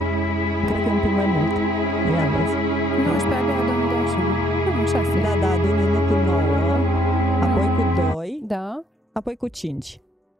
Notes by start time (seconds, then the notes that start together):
Already playing: F2 C3 G#3 C#4 E4 G#4
0.58 C4
1.83 C#4
3.11 A#3
5.60 C#4
6.85 C4
8.11 A#3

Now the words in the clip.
Cred că e un pic mai mult. Ia vezi. 19 a doua 2021. Nu, nu, 6. Da, da, aduni unul cu 9, apoi cu 2, Da, apoi cu 5.